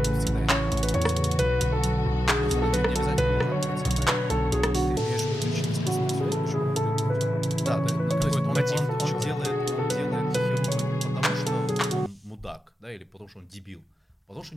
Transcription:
Already playing: A1 A2 C#3 E3 A3 C#4 F#4 B4
0.04 E3, closed hi-hat
0.27 A1, closed hi-hat
0.49 C#4 C#5, clap, closed hi-hat
0.71 A1 A3, closed hi-hat
0.77 closed hi-hat
0.83 B4, closed hi-hat
0.89 closed hi-hat
0.94 E2 E3 C#5, closed hi-hat
1.02 cross-stick, closed hi-hat
1.09 closed hi-hat
1.16 C#3, closed hi-hat, open hi-hat
1.24 closed hi-hat
1.31 closed hi-hat
1.39 B1 B2 D3 F#3 B3 B4, closed hi-hat
1.61 B1 D3, closed hi-hat
1.72 A4
1.84 F#3, closed hi-hat
2.06 B1
2.28 D4 G#4, clap, closed hi-hat
2.51 B1 B3, closed hi-hat
2.62 A4
2.73 F#3 B4, closed hi-hat
2.84 cross-stick
2.95 D3 A4, closed hi-hat
3.18 B1 B2 B4 C#5, closed hi-hat
3.40 B2 D3, cross-stick
3.52 C#5
3.63 F#3, closed hi-hat
3.85 B1, closed hi-hat
3.91 closed hi-hat
3.96 closed hi-hat
4.02 closed hi-hat
4.07 D4 B4, clap, closed hi-hat
4.30 B1 B3 A4, closed hi-hat
4.52 B1 F#3 G#4, closed hi-hat
4.63 cross-stick, closed hi-hat
4.75 D3 F#4, open hi-hat
4.97 A2 C#3 E3 A3 E4 A4, closed hi-hat, downlifter
5.19 C#3, closed hi-hat
5.31 G#4
5.42 E3, closed hi-hat
5.64 closed hi-hat
5.87 C#4 F#4, closed hi-hat
6.09 A3, closed hi-hat
6.20 G#4
6.31 E3 A4, closed hi-hat
6.54 C#3 G#4
6.76 A2 A3 A4, closed hi-hat
6.98 C#3, closed hi-hat
7.10 B4
7.21 E3, closed hi-hat
7.43 closed hi-hat
7.51 closed hi-hat
7.58 closed hi-hat
7.66 C#4 C#5, closed hi-hat
7.88 A3, closed hi-hat
7.99 B4
8.11 E3 C#5, closed hi-hat
8.22 closed hi-hat
8.33 C#3, closed hi-hat
8.55 B2 D3 F#3 B3 F#4 B4, closed hi-hat
8.77 D3, closed hi-hat
8.89 A4
9.00 F#3, closed hi-hat
9.22 closed hi-hat
9.45 D4 G#4, closed hi-hat
9.67 B3, closed hi-hat
9.79 A4
9.90 F#3 B4, closed hi-hat
10.12 D3 A4
10.34 B2 G#4 B4, closed hi-hat
10.57 D3, closed hi-hat
10.64 C#5, closed hi-hat
10.72 closed hi-hat
10.79 F#3, closed hi-hat
11.01 closed hi-hat
11.24 D4 B4, clap, closed hi-hat
11.46 B3 A4, closed hi-hat
11.69 F#3 G#4, closed hi-hat
11.76 clap, closed hi-hat
11.84 closed hi-hat
11.91 D3 F#4, closed hi-hat

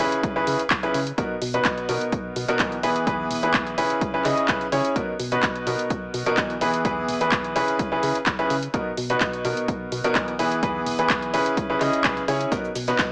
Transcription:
0.00 C#3 C#4 E4 G#4 B4
0.12 closed hi-hat
0.23 C#2, kick, closed hi-hat
0.36 C#3 C#4 E4 G#4 B4
0.47 C#3, open hi-hat
0.59 closed hi-hat
0.70 C#2, kick, clap, closed hi-hat
0.83 C#3 C#4 E4 G#4 B4, closed hi-hat
0.94 C#3, open hi-hat
1.07 closed hi-hat
1.18 B1 B2 B3 D#4 F#4 A#4, kick, closed hi-hat
1.42 B2, open hi-hat
1.54 B2 B3 D#4 F#4 B4, closed hi-hat
1.65 B1, kick, clap, closed hi-hat
1.78 closed hi-hat
1.89 B2 B3 D#4 F#4 A#4, open hi-hat
2.01 closed hi-hat
2.12 B1, kick, closed hi-hat
2.36 B2, open hi-hat
2.48 B2 B3 D#4 F#4 A#4, closed hi-hat
2.59 B1 E3 B3 D#4 F#4 A#4, kick, clap, closed hi-hat
2.72 closed hi-hat
2.83 E1 E3 B3 E4 G#4 B4, open hi-hat
2.96 closed hi-hat
3.07 E2 E3 B3 E4 G#4 B4, kick, closed hi-hat
3.31 E1, open hi-hat
3.43 E3 B3 E4 G#4 B4, closed hi-hat
3.54 E2, kick, clap, closed hi-hat
3.67 closed hi-hat
3.78 E1 C#3 C#4 E4 G#4 B4, open hi-hat
3.90 closed hi-hat
4.01 C#2, kick, closed hi-hat
4.14 C#3 C#4 E4 G#4 B4
4.25 C#3 C#4 E4 G#4 D#5, clap, open hi-hat
4.37 closed hi-hat
4.48 C#2 C#3 C#4 E4 G#4 B4, kick, clap, closed hi-hat
4.61 closed hi-hat
4.72 C#3 C#4 E4 G#4 C#5, open hi-hat
4.85 closed hi-hat
4.96 B1 B2 B3 D#4 F#4 A#4, kick, closed hi-hat
5.19 B2, open hi-hat
5.32 B2 B3 D#4 F#4 B4, closed hi-hat
5.43 B1, kick, clap, closed hi-hat
5.56 closed hi-hat
5.67 B2 B3 D#4 F#4 A#4, open hi-hat
5.79 closed hi-hat
5.90 B1, kick, closed hi-hat
6.14 B2, open hi-hat
6.26 B2 B3 D#4 F#4 A#4, closed hi-hat
6.37 B1 E3 B3 D#4, kick, clap, closed hi-hat
6.50 closed hi-hat
6.61 E1 E3 B3 E4 G#4 B4, open hi-hat
6.74 closed hi-hat
6.85 E2 E3 B3 E4 G#4 B4, kick, closed hi-hat
7.08 E1, open hi-hat
7.21 E3 B3 E4 G#4 B4, closed hi-hat
7.32 E2, kick, clap, closed hi-hat
7.44 closed hi-hat
7.56 E1 C#3 C#4 E4 G#4 B4, open hi-hat
7.68 closed hi-hat
7.79 C#2, kick, closed hi-hat
7.92 C#3 C#4 E4 G#4 B4
8.03 C#3, open hi-hat
8.15 closed hi-hat
8.26 C#2, kick, clap, closed hi-hat
8.39 C#3 C#4 E4 G#4 B4, closed hi-hat
8.50 C#3, open hi-hat
8.63 closed hi-hat
8.74 B1 B2 B3 D#4 F#4 A#4, kick, closed hi-hat
8.97 B2, open hi-hat
9.10 B2 B3 D#4 F#4 B4, closed hi-hat
9.21 B1, kick, clap, closed hi-hat
9.33 closed hi-hat
9.45 B2 B3 D#4 F#4 A#4, open hi-hat
9.57 closed hi-hat
9.68 B1, kick, closed hi-hat
9.92 B2, open hi-hat
10.04 B2 B3 D#4 F#4 A#4, closed hi-hat
10.15 B1 E3 B3 D#4 F#4, kick, clap, closed hi-hat
10.28 closed hi-hat
10.39 E1 E3 B3 E4 G#4 B4, open hi-hat
10.52 closed hi-hat
10.63 E2 E3 B3 E4 G#4 B4, kick, closed hi-hat
10.86 E1, open hi-hat
10.99 E3 B3 E4 G#4 B4, closed hi-hat
11.10 E2, kick, clap, closed hi-hat
11.22 closed hi-hat
11.34 E1 C#3 C#4 E4 G#4 B4, open hi-hat
11.46 closed hi-hat
11.57 C#2, kick, closed hi-hat
11.70 C#3 C#4 E4 G#4 B4
11.80 C#3 C#4 E4 G#4 D#5, clap, open hi-hat
11.93 closed hi-hat
12.04 C#2 C#3 C#4 E4 G#4 B4, kick, clap, closed hi-hat
12.17 closed hi-hat
12.28 C#3 C#4 E4 G#4 C#5, open hi-hat
12.41 closed hi-hat
12.52 B1 B2 B3 D#4 F#4 A#4, kick, closed hi-hat, shaker
12.65 shaker
12.75 B2, closed hi-hat, open hi-hat, shaker
12.88 B2 B3 D#4 F#4 B4, snare, closed hi-hat, shaker
12.99 B1, kick, snare, clap, closed hi-hat, shaker

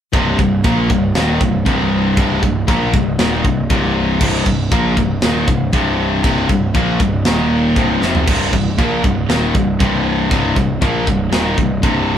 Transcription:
0.13 C1 C2 G2 C3, kick, china
0.38 C1 C2 G2, kick
0.64 A#1 A#2 F3 A#3, kick, china
0.90 C1 C2 G2, kick
1.15 D#1 D#2 A#2 D#3, snare, china
1.41 C1 C2 G2, kick
1.65 C1 C2 G2 C3, kick, china
2.16 C1 C2 G2 C3, kick, china
2.42 C1 C2 G2, kick
2.67 A#1 A#2 F3 A#3, kick, china
2.93 C1 C2 G2, kick
3.19 D#1 D#2 A#2 D#3, snare, china
3.44 C1 C2 G2, kick
3.70 C1 C2 G2 C3, kick, china
4.20 C1 C2 G2 C3, kick, china, crash
4.45 C1 C2 G2, kick
4.71 A#1 A#2 F3 A#3, kick, china
4.97 C1 C2 G2, kick
5.22 D#1 D#2 A#2 D#3, snare, china
5.47 C1 C2 G2, kick
5.73 C1 C2 G2 C3, kick, china
6.24 C1 C2 G2 C3, kick, china
6.49 C1 C2 G2, kick
6.74 A#1 A#2 F3 A#3, kick, china
7.00 C1 C2 G2, kick
7.25 D#1 D#2 A#2 D#3, snare, china
7.76 C1 C2 G2 C3, kick, china
8.02 F1 F2 C3 F3, snare
8.15 floor tom
8.27 C1 C2 G2 C3, kick, china, crash
8.53 C1 C2 G2, kick
8.78 A#1 A#2 F3 A#3, kick, china
9.04 C1 C2 G2, kick
9.29 D#1 D#2 A#2 D#3, snare, china
9.54 C1 C2 G2, kick
9.80 C1 C2 G2 C3, kick, china
10.31 C1 C2 G2 C3, kick, china
10.56 C1 C2 G2, kick
10.81 A#1 A#2 F3 A#3, kick, china
11.07 C1 C2 G2, kick
11.32 D#1 D#2 A#2 D#3, snare, china
11.57 C1 C2 G2, kick
11.82 C1 C2 G2 C3, kick, china

